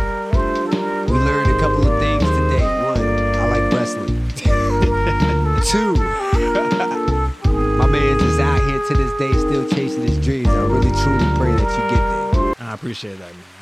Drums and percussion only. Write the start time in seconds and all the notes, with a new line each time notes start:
0.33 kick, closed hi-hat
0.55 closed hi-hat
0.72 snare, closed hi-hat
1.08 closed hi-hat
1.45 kick, closed hi-hat
1.83 kick, closed hi-hat
2.20 snare, closed hi-hat
2.58 kick, open hi-hat
2.96 closed hi-hat
3.18 closed hi-hat
3.34 closed hi-hat
3.55 closed hi-hat
3.71 snare, closed hi-hat
4.08 closed hi-hat
4.30 closed hi-hat
4.45 kick, closed hi-hat
4.82 kick, closed hi-hat
5.20 snare, closed hi-hat
5.58 kick, closed hi-hat
5.95 kick, closed hi-hat
6.33 kick, closed hi-hat
6.55 closed hi-hat
6.71 snare, closed hi-hat
7.08 closed hi-hat
7.44 kick, closed hi-hat
7.82 kick, closed hi-hat
8.19 snare, closed hi-hat
8.57 kick, closed hi-hat
8.95 kick, closed hi-hat
9.32 kick, closed hi-hat
9.55 closed hi-hat
9.71 snare, closed hi-hat
10.08 closed hi-hat
10.45 kick, closed hi-hat
10.82 kick, closed hi-hat
11.19 snare, closed hi-hat
11.58 kick, closed hi-hat
11.95 kick, closed hi-hat
12.33 kick, closed hi-hat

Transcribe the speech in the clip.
We learned a couple of things today. One, I like wrestling. Two, my man's is out here to this day still chasing his dreams. I really truly pray that you get there. I appreciate that, man.